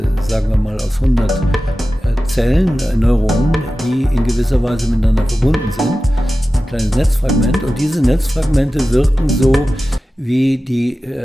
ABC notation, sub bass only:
X:1
M:4/4
L:1/16
Q:1/4=120
K:Em
V:1 name="Sub bass" clef=bass
E,,,8- E,,,2 z G,,,2 z E,,, z | E,,,12- E,,, z3 | E,,,12- E,,, z3 | E,,,12- E,,, z3 |
E,,,8- E,,,2 z G,,,2 z E,,, z |]